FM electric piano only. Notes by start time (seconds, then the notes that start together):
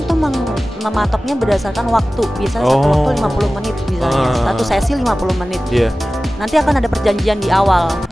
0.10 A#2 C4 F4 G4 A#4 D5
0.34 A#2 C4 F4 G4 A#4 D5
0.47 A#2 C4 F4 G4 A#4 D5
0.94 A#2 C4 F4 G4 A#4 G5
1.41 A#2 C4 F4 G4 A#4 F5
1.75 C4 F4 G4 A#4 F5
1.99 G2 B3 F#4 G4 A4 D5
2.23 G2 B3 F#4 G4 A4 D5
2.36 G2 B3 F#4 G4 A4 D5
2.83 G2 B3 F#4 G4 A4 F#5
3.17 G2 B3 F#4 G4 A4 D5
3.64 G2 B3 F#4 G4 A4 D5
3.88 G2 B3 F#4 G4 A4 D5
4.11 G2 B3 F#4 G4 A4 D5
4.25 G2 B3 F#4 G4 A4 D5
4.72 G2 B3 F#4 G4 A4 F#5
5.06 G2 B3 F#4 G4 A4 D5
5.53 C3 B3 F#4 G4 A4 D5
5.77 C3 C4 E4 G4 B4 D5
6.01 C3 C4 E4 G4 B4 D5
6.14 C3 C4 E4 G4 B4 D5
6.61 C3 C4 E4 G4 B4 G5
6.95 C3 C4 E4 G4 B4 D5
7.42 A#2 C4 F4 G4 A#4 D5
7.66 A#2 C4 F4 G4 A#4 D5
7.90 A#2 C4 F4 G4 A#4 D5